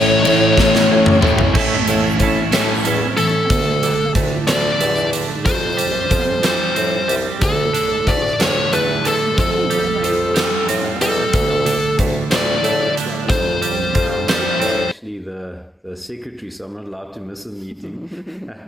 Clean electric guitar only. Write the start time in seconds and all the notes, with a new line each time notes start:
1.53 A2 E3 A3 C#4 E4 A4
1.88 A3 C#4 E4 A4
2.20 A3 C#4 E4 A4
2.52 A3 C#4 E4 A4
2.84 A3 C#4 E4 A4
3.17 A3 C#4 E4 A4
3.50 D2
3.83 D3
4.16 A2
4.48 D3
4.80 A3
5.13 D3
5.44 F2
5.77 G3
6.09 F3
6.43 G3
6.75 C4
7.08 G3
7.41 D2
7.73 D3
8.07 A2
8.40 D3
8.72 A3
9.05 D3
9.37 F2
9.70 G3
10.03 F3
10.34 G3
10.69 C4
11.02 G3
11.34 D2
11.66 D3
11.99 A2
12.32 D3
12.64 A3
12.97 D3
13.29 F2
13.62 G3
13.94 F3
14.28 G3
14.60 C4